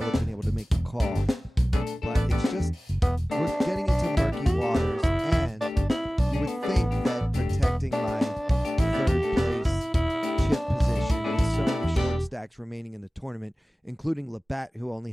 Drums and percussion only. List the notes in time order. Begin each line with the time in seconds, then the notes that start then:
0.00 closed hi-hat
0.14 snare
0.42 closed hi-hat
0.58 closed hi-hat
0.71 kick, closed hi-hat
1.00 kick, closed hi-hat
1.15 snare, closed hi-hat
1.29 snare
1.57 kick, closed hi-hat
1.73 kick, closed hi-hat
1.87 closed hi-hat
2.15 kick, closed hi-hat
2.30 kick, closed hi-hat
2.44 snare
2.60 closed hi-hat
2.73 open hi-hat
2.89 closed hi-hat
3.02 kick, closed hi-hat
3.17 closed hi-hat
3.31 closed hi-hat
3.47 snare, closed hi-hat
3.60 snare
3.76 closed hi-hat
3.88 kick, open hi-hat
4.04 closed hi-hat
4.17 kick, closed hi-hat
4.33 closed hi-hat
4.46 kick, closed hi-hat
4.61 closed hi-hat
4.75 snare
5.04 kick, closed hi-hat
5.19 closed hi-hat
5.32 kick, closed hi-hat
5.48 closed hi-hat
5.62 closed hi-hat
5.77 kick, closed hi-hat
5.90 snare
6.18 kick, open hi-hat
6.33 closed hi-hat
6.47 closed hi-hat
6.76 kick, closed hi-hat
6.92 closed hi-hat
7.05 snare
7.34 closed hi-hat
7.49 closed hi-hat
7.63 kick, closed hi-hat
7.92 closed hi-hat
8.08 closed hi-hat
8.21 snare
8.37 closed hi-hat
8.49 kick, open hi-hat
8.65 closed hi-hat
8.78 kick, closed hi-hat
8.95 closed hi-hat
9.07 kick, closed hi-hat
9.23 closed hi-hat
9.37 snare
9.52 closed hi-hat
9.65 kick, closed hi-hat
9.81 closed hi-hat
9.94 kick, closed hi-hat
10.10 closed hi-hat
10.23 closed hi-hat
10.38 kick, snare, closed hi-hat
10.52 snare
10.80 kick, open hi-hat
10.96 closed hi-hat
11.10 kick, closed hi-hat
11.39 kick, closed hi-hat
11.54 closed hi-hat
11.67 snare
11.83 closed hi-hat
11.96 kick, crash